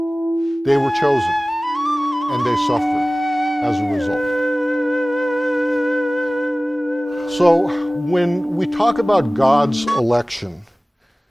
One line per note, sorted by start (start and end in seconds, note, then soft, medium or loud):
0.00 0.28 E4 medium
0.69 1.50 G#5 medium
1.48 1.64 A5 medium
1.60 9.25 D4 medium
1.60 1.77 B5 medium
1.76 1.87 C#6 medium
1.86 1.99 D6 medium
1.98 2.14 C#6 medium
2.13 2.23 B5 medium
2.22 2.30 C#6 medium
2.29 2.41 B5 medium
2.40 2.47 C#6 medium
2.46 2.79 B5 medium
2.77 4.02 F#5 medium
4.01 7.96 B4 medium
8.87 10.00 A3 soft
9.88 10.00 C#6 medium